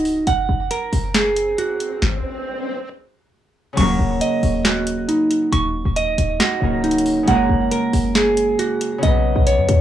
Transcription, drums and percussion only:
0.05 open hi-hat
0.27 closed hi-hat
0.71 closed hi-hat
0.93 open hi-hat
1.15 snare, clap, closed hi-hat
1.36 closed hi-hat
1.58 closed hi-hat
1.80 closed hi-hat
2.02 kick, snare
3.77 closed hi-hat, crash
4.21 closed hi-hat
4.43 open hi-hat
4.65 snare, clap, closed hi-hat
4.87 closed hi-hat
5.09 closed hi-hat
5.31 closed hi-hat
5.53 closed hi-hat
5.96 closed hi-hat
6.18 closed hi-hat
6.40 snare, clap, closed hi-hat
6.84 closed hi-hat
6.91 closed hi-hat
6.98 closed hi-hat
7.06 open hi-hat
7.28 closed hi-hat
7.71 closed hi-hat
7.93 open hi-hat
8.15 snare, clap, closed hi-hat
8.37 closed hi-hat
8.59 closed hi-hat
8.81 closed hi-hat
9.03 closed hi-hat
9.47 closed hi-hat
9.69 closed hi-hat

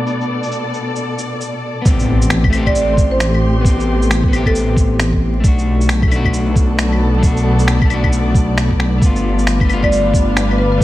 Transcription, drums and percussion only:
0.07 shaker
0.21 shaker
0.43 shaker
0.52 shaker
0.74 shaker
0.96 shaker
1.18 shaker
1.41 shaker
1.85 kick, shaker
1.99 shaker
2.22 shaker
2.30 finger snap, shaker
2.44 kick, claves
2.53 claves, shaker
2.66 kick, claves
2.75 shaker
2.97 kick, shaker
3.20 finger snap, shaker
3.34 claves
3.65 kick, shaker
3.80 shaker
4.02 shaker
4.11 finger snap, shaker
4.23 kick
4.33 claves, shaker
4.46 kick, claves
4.55 shaker
4.77 kick, shaker
5.00 finger snap, shaker
5.13 kick
5.44 kick, shaker
5.59 shaker
5.81 shaker
5.89 finger snap, shaker
6.02 kick, claves
6.12 claves, shaker
6.25 kick, claves
6.34 shaker
6.56 kick, shaker
6.79 finger snap, shaker
6.93 claves
7.23 kick, shaker
7.37 shaker
7.59 shaker
7.68 finger snap, shaker
7.81 kick, claves
7.90 claves, shaker
8.04 kick, claves
8.13 shaker
8.35 kick, shaker
8.58 finger snap, shaker
8.71 kick
8.80 finger snap
9.02 kick, shaker
9.16 shaker
9.39 shaker
9.47 finger snap, shaker
9.60 kick, claves
9.69 claves, shaker
9.83 kick, claves
9.92 shaker
10.14 kick, shaker
10.37 finger snap, shaker
10.51 claves

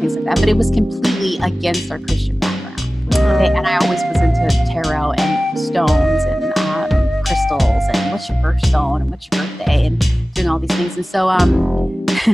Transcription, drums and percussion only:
0.36 closed hi-hat
1.05 snare, closed hi-hat
1.74 closed hi-hat
2.08 closed hi-hat
2.42 snare, closed hi-hat
2.78 closed hi-hat
3.12 kick, closed hi-hat
3.80 snare, closed hi-hat
4.15 kick
4.49 kick, closed hi-hat
4.84 closed hi-hat
5.18 snare, closed hi-hat
5.87 kick, closed hi-hat
6.56 snare, closed hi-hat
6.91 kick
7.26 closed hi-hat
7.60 kick, closed hi-hat
7.94 snare, closed hi-hat
8.63 kick, closed hi-hat
9.32 snare, closed hi-hat
9.67 kick
10.01 kick, closed hi-hat
10.36 closed hi-hat
10.70 snare, closed hi-hat
11.39 kick, closed hi-hat
12.08 snare, closed hi-hat

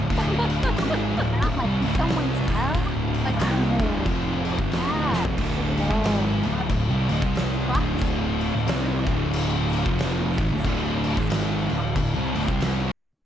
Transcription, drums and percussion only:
0.10 kick, crash
0.50 crash
0.63 kick
0.76 snare, crash
1.17 crash
1.43 kick, crash
1.82 crash
1.95 kick
2.08 snare, crash
2.48 kick, crash
2.75 kick, crash
3.14 crash
3.40 snare, crash
3.80 kick, crash
4.06 kick, crash
4.45 crash
4.59 kick
4.72 snare, crash
5.13 snare
5.25 floor tom
5.38 kick, crash
5.77 crash
5.91 kick
6.04 snare, crash
6.43 crash
6.70 kick, crash
7.09 crash
7.22 kick
7.35 snare, crash
7.75 kick, crash
8.02 kick, crash
8.41 crash
8.67 snare, crash
9.07 kick, crash
9.33 crash
9.73 crash
9.86 kick
9.99 snare, crash
10.38 kick, crash
10.65 kick, crash
11.04 crash
11.17 kick
11.30 snare, crash
11.69 crash
11.96 kick, crash
12.35 crash
12.48 kick
12.60 snare, crash

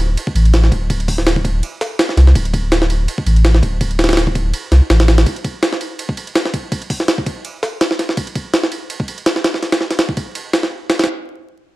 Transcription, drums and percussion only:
0.17 ride
0.27 kick
0.36 ride
0.45 ride
0.54 snare, ride
0.64 snare
0.72 kick, ride
0.90 kick, ride
1.00 ride
1.08 kick, open hi-hat
1.18 snare
1.27 snare, ride
1.36 kick
1.45 kick, ride
1.63 ride
1.81 snare, ride
1.99 snare, ride
2.09 snare
2.17 snare, ride
2.27 snare
2.35 kick, ride
2.45 ride
2.54 kick, ride
2.72 snare, ride
2.82 snare
2.90 ride
3.08 ride
3.18 kick
3.26 ride
3.36 ride
3.45 snare, ride
3.54 snare
3.63 kick, ride
3.81 kick, ride
3.91 ride
3.99 snare, ride
4.04 snare, ride
4.09 snare, ride
4.13 snare, ride
4.17 snare, ride
4.27 kick
4.35 kick, ride
4.54 ride
4.72 snare, ride
4.90 snare, ride
5.00 snare, ride
5.08 snare, ride
5.18 snare, ride
5.26 kick, ride
5.36 ride
5.44 kick, ride
5.63 snare, ride
5.73 snare
5.81 ride
5.99 ride
6.09 kick
6.17 ride
6.27 ride
6.35 snare, ride
6.45 snare
6.54 kick, ride
6.72 kick, ride
6.82 ride
6.90 kick, open hi-hat
7.00 snare
7.08 snare, ride
7.18 kick
7.26 kick, ride
7.45 ride
7.63 snare, ride
7.81 snare, ride
7.91 snare
7.99 snare, ride
8.09 snare
8.17 kick, ride
8.27 ride
8.35 kick, ride
8.54 snare, ride
8.63 snare
8.72 ride
8.90 ride
9.00 kick
9.08 ride
9.18 ride
9.26 snare, ride
9.36 snare
9.44 snare, ride
9.54 snare
9.63 snare, ride
9.72 snare, ride
9.81 snare
9.91 snare, ride
9.99 snare, ride
10.09 kick
10.17 kick, ride
10.35 ride
10.53 snare, ride
10.63 snare
10.90 snare, ride
10.99 snare, ride
11.04 snare, ride

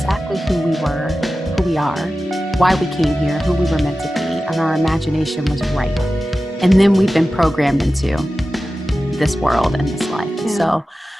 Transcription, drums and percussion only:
0.11 kick, closed hi-hat
0.35 snare, closed hi-hat
0.47 kick, closed hi-hat
0.72 snare, closed hi-hat
0.86 kick, closed hi-hat
1.09 closed hi-hat
1.23 finger snap, snare, closed hi-hat
1.46 closed hi-hat
1.58 kick, open hi-hat
1.82 closed hi-hat
1.96 closed hi-hat
2.18 closed hi-hat
2.33 closed hi-hat
2.54 kick, closed hi-hat
2.70 finger snap, snare, closed hi-hat
3.04 kick, closed hi-hat
3.28 closed hi-hat
3.40 kick, closed hi-hat
3.65 snare, closed hi-hat
3.79 kick, closed hi-hat
4.03 closed hi-hat
4.16 finger snap, snare, closed hi-hat
4.53 closed hi-hat
4.75 closed hi-hat
4.88 kick, closed hi-hat
5.25 closed hi-hat
5.47 kick, closed hi-hat
5.63 finger snap, snare, closed hi-hat
5.97 kick, closed hi-hat
6.21 closed hi-hat
6.33 kick, closed hi-hat
6.59 snare
6.71 kick, closed hi-hat
6.94 closed hi-hat
7.08 finger snap, snare, closed hi-hat
7.43 kick, closed hi-hat
7.67 closed hi-hat
7.80 kick, closed hi-hat
8.03 closed hi-hat
8.17 closed hi-hat
8.39 kick, closed hi-hat
8.54 finger snap, snare, closed hi-hat
8.77 closed hi-hat
8.89 kick, closed hi-hat
9.13 closed hi-hat
9.26 kick, closed hi-hat
9.50 snare, closed hi-hat
9.63 kick, closed hi-hat
9.87 closed hi-hat
10.00 finger snap, snare, closed hi-hat
10.37 closed hi-hat
10.60 closed hi-hat

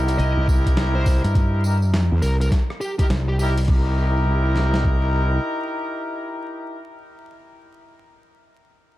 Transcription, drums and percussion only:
0.08 closed hi-hat, tambourine
0.18 closed hi-hat, tambourine
0.48 kick, tambourine
0.66 kick, closed hi-hat, tambourine
0.77 snare, closed hi-hat, tambourine
1.06 kick, open hi-hat, tambourine
1.24 closed hi-hat, tambourine
1.35 kick, closed hi-hat, tambourine
1.64 tambourine
1.82 tambourine
1.94 snare, closed hi-hat, tambourine
2.22 open hi-hat, tambourine
2.41 closed hi-hat, tambourine
2.52 kick, snare, closed hi-hat, tambourine
2.70 cross-stick
2.81 tambourine
2.99 kick, closed hi-hat, tambourine
3.10 snare, closed hi-hat, tambourine
3.39 open hi-hat, tambourine
3.45 open hi-hat
3.49 open hi-hat
3.57 closed hi-hat, open hi-hat, tambourine
3.65 kick, open hi-hat, crash
4.56 snare
4.74 snare
4.85 kick

